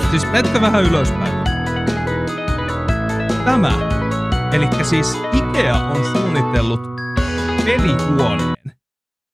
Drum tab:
CC |-------|-------|-------|-------|
HH |xxxxxxx|xxxxxxx|xxxxxxx|xxxxxxx|
SD |--o----|--o----|--o----|--o----|
BD |o---oo-|o----o-|o---oo-|o----o-|

CC |----x--|x------|
HH |xxxx---|-xxxxxx|
SD |--o----|-oo----|
BD |o---o--|o--o---|